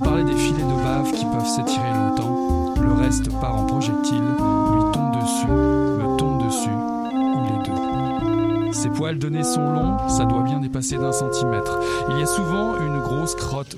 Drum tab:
HH |xxxxxxxxxx|xxxxxxxxxx|----------|----------|
SD |--o-o-o---|----------|----------|----------|
BD |o---------|o---------|----------|----------|

HH |----------|
SD |----------|
BD |----------|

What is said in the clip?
parler des filets de bave qui peuvent s'étirer longtemps. Le reste part en projectile, lui tombe dessus, me tombe dessus, ou les deux. Ses poils de nez sont longs, ça doit bien dépasser d'un centimètre. Il y a souvent une grosse crotte